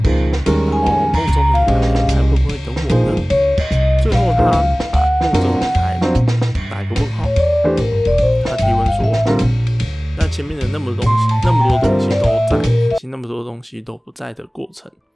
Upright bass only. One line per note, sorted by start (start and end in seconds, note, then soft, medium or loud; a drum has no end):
0.05 0.44 C#2 medium
0.46 0.85 D#2 medium
0.87 1.26 F2 medium
1.28 1.67 C#2 medium
1.68 2.07 A#1 medium
2.08 2.48 C2 medium
2.49 2.88 C#2 medium
2.90 3.03 A#1 medium
3.03 3.16 G#1 medium
3.17 3.29 F1 medium
3.30 3.56 C#2 medium
3.58 muted upright bass stroke soft
3.71 4.10 C2 medium
4.11 4.51 A#1 medium
4.53 4.78 C#2 loud
4.79 muted upright bass stroke soft
4.93 5.32 D2 medium
5.33 5.59 F#2 medium
5.61 muted upright bass stroke soft
5.75 6.14 F2 medium
6.15 6.54 A#2 medium
6.56 6.95 G2 medium
6.97 7.35 A2 medium
7.36 7.76 E2 medium
7.77 7.91 A1 medium
7.91 8.04 G1 medium
8.06 8.18 E1 medium
8.19 8.44 A#1 medium
8.46 muted upright bass stroke soft
8.59 8.98 G1 medium
9.00 9.39 A1 medium
9.41 9.80 A#1 medium
9.80 10.20 D2 medium
10.21 10.46 E2 medium
10.49 muted upright bass stroke soft
10.62 11.01 G2 medium
11.02 11.41 A2 medium
11.43 11.82 A#2 medium
11.83 12.23 G2 medium
12.24 12.63 A2 medium
12.64 12.90 A#2 medium
12.92 muted upright bass stroke soft